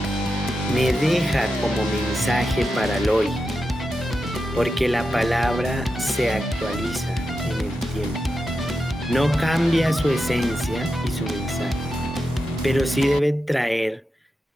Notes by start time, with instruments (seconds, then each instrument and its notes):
Already playing: distorted electric guitar G2 D3 G3
0.04 picked electric bass G1, lead electric guitar B4 G5, crash
0.25 picked electric bass G1, distorted electric guitar G2 D3 G3, crash
0.44 picked electric bass G1, distorted electric guitar G2 D3, lead electric guitar B4 G5, crash
0.48 distorted electric guitar G3, snare
0.68 picked electric bass G1, crash
0.75 lead electric guitar A4 F5
0.89 picked electric bass B1, distorted electric guitar G2 D3 G3, kick, crash
1.07 lead electric guitar G4 E5
1.12 crash
1.31 picked electric bass C2, distorted electric guitar C3 G3 C4, kick, crash
1.54 lead electric guitar F4, crash
1.59 lead electric guitar D5
1.72 picked electric bass C2, lead electric guitar E4 C5, crash
1.96 distorted electric guitar C3 G3 C4, crash
2.16 picked electric bass C2, distorted electric guitar C3 G3 C4, lead electric guitar G4 E5, high tom
2.30 high tom
2.40 picked electric bass C2, snare
2.51 kick
2.61 distorted electric guitar C3 G3 C4, picked electric bass C3, kick, snare
2.73 snare
2.83 picked electric bass C2, snare
2.95 snare
3.04 picked electric bass E1, distorted electric guitar E2 B2 E3, kick, open hi-hat
3.25 picked electric bass E1, distorted electric guitar E2 B2, lead electric guitar A5, open hi-hat
3.36 distorted electric guitar E2 B2, lead electric guitar F#5
3.47 picked electric bass E1, distorted electric guitar E2 B2, lead electric guitar G5, snare, open hi-hat
3.56 lead electric guitar F5
3.62 lead electric guitar G5
3.69 picked electric bass E1, distorted electric guitar E2 B2, lead electric guitar A5, kick, open hi-hat
3.80 distorted electric guitar E2 B2, lead electric guitar E5
3.90 picked electric bass E1, distorted electric guitar E2 B2, lead electric guitar D5, open hi-hat
4.01 lead electric guitar C5
4.11 picked electric bass E1, distorted electric guitar E2 B2, lead electric guitar B4, kick
4.23 distorted electric guitar E2 B2, lead electric guitar A4, snare
4.33 picked electric bass E1, distorted electric guitar E2 B2, lead electric guitar G4, snare, open hi-hat
4.56 distorted electric guitar E2 B2, open hi-hat
4.67 distorted electric guitar E2 B2
4.78 picked electric bass E1, distorted electric guitar E2 B2, kick, open hi-hat
4.99 picked electric bass E1, distorted electric guitar E2 B2, open hi-hat
5.11 distorted electric guitar E2 B2
5.21 picked electric bass E1, distorted electric guitar E2 B2, snare, open hi-hat
5.43 picked electric bass E1, distorted electric guitar E2 B2, kick, open hi-hat
5.54 distorted electric guitar E2 B2
5.64 picked electric bass E1, distorted electric guitar E2 B2, open hi-hat
5.86 picked electric bass B1, distorted electric guitar E2 B2, lead electric guitar A5, kick, open hi-hat
5.96 distorted electric guitar E2 B2, lead electric guitar F#5, snare
6.08 picked electric bass C2, distorted electric guitar C3 G3 C4, lead electric guitar G5, snare, open hi-hat
6.18 lead electric guitar F5
6.29 distorted electric guitar C3 G3, lead electric guitar E5, open hi-hat
6.41 distorted electric guitar C3 G3, lead electric guitar D5
6.51 picked electric bass E1, distorted electric guitar E2 B2 E3, lead electric guitar E5, kick, open hi-hat
6.62 lead electric guitar D5
6.73 picked electric bass E1, distorted electric guitar E2 B2, lead electric guitar E5, open hi-hat
6.84 distorted electric guitar E2 B2, lead electric guitar F5, snare
6.95 picked electric bass E1, distorted electric guitar E2 B2, lead electric guitar G5, snare, open hi-hat
7.17 picked electric bass E1, distorted electric guitar E2 B2, kick, open hi-hat
7.27 distorted electric guitar E2 B2, lead electric guitar F5
7.38 picked electric bass E1, distorted electric guitar E2 B2, lead electric guitar E5, open hi-hat
7.51 lead electric guitar B4
7.59 picked electric bass E1, distorted electric guitar E2 B2, kick, open hi-hat
7.71 distorted electric guitar E2 B2
7.81 picked electric bass E1, distorted electric guitar E2 B2, snare, open hi-hat
8.03 distorted electric guitar E2 B2, open hi-hat
8.14 distorted electric guitar E2 B2, lead electric guitar A5
8.25 picked electric bass E1, distorted electric guitar E2 B2, lead electric guitar G5, kick, open hi-hat
8.37 lead electric guitar F5
8.47 picked electric bass E1, distorted electric guitar E2 B2, lead electric guitar E5, open hi-hat
8.58 distorted electric guitar E2 B2, lead electric guitar D5, snare
8.69 picked electric bass E1, distorted electric guitar E2 B2, lead electric guitar E5, snare, open hi-hat
8.80 lead electric guitar F5
8.90 picked electric bass E1, distorted electric guitar E2 B2, lead electric guitar G5, kick
9.02 distorted electric guitar E2 B2, lead electric guitar G#5
9.12 picked electric bass E1, distorted electric guitar E2 B2, lead electric guitar A5, open hi-hat
9.24 lead electric guitar C5
9.33 picked electric bass E1, distorted electric guitar E2 B2, lead electric guitar E5, kick, open hi-hat
9.44 distorted electric guitar E2 B2, lead electric guitar G5
9.55 picked electric bass F1, distorted electric guitar F2 C3 F3, lead electric guitar F5, snare, open hi-hat
9.67 lead electric guitar D5
9.76 distorted electric guitar F2 C3, lead electric guitar B4, open hi-hat
9.86 distorted electric guitar F2 C3, lead electric guitar D5
9.97 picked electric bass E1, distorted electric guitar E2 B2 E3, lead electric guitar E5, kick, open hi-hat
10.06 lead electric guitar G4
10.17 picked electric bass E1, distorted electric guitar E2 B2, lead electric guitar B4, open hi-hat
10.27 distorted electric guitar E2 B2, lead electric guitar E5
10.39 picked electric bass E1, distorted electric guitar E2 B2, lead electric guitar G5, open hi-hat
10.43 snare
10.51 lead electric guitar F5
10.61 picked electric bass E1, distorted electric guitar E2 B2, lead electric guitar G5, kick, open hi-hat
10.67 lead electric guitar A5
10.73 distorted electric guitar E2 B2, lead electric guitar F5
10.82 picked electric bass E1, distorted electric guitar E2 B2, lead electric guitar E5, open hi-hat
10.93 lead electric guitar B4
11.06 picked electric bass E1, distorted electric guitar E2 B2, kick, open hi-hat
11.17 distorted electric guitar E2 B2
11.27 picked electric bass E1, distorted electric guitar E2 B2, lead electric guitar G5, snare, open hi-hat
11.48 distorted electric guitar E2 B2, overdriven electric guitar E3, lead electric guitar E5, open hi-hat
11.59 distorted electric guitar E2 B2
11.71 picked electric bass E1, distorted electric guitar E2 B2, overdriven electric guitar E3, lead electric guitar G5, kick, open hi-hat
11.91 picked electric bass E1, distorted electric guitar E2 B2, lead electric guitar A5, open hi-hat
12.03 distorted electric guitar E2 B2
12.14 picked electric bass E1, distorted electric guitar E2 B2, snare, open hi-hat
12.36 picked electric bass E1, distorted electric guitar E2 B2, kick, open hi-hat
12.47 distorted electric guitar E2 B2
12.57 picked electric bass E1, distorted electric guitar E2 B2, open hi-hat
12.79 picked electric bass B1, distorted electric guitar E2 B2, kick, open hi-hat
12.90 distorted electric guitar E2 B2, snare
13.00 picked electric bass C2, distorted electric guitar C3 G3 C4, lead electric guitar B5, snare, open hi-hat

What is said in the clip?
me deja como mensaje para el hoy, porque la palabra se actualiza en el tiempo. No cambia su esencia y su mensaje, pero sí debe traer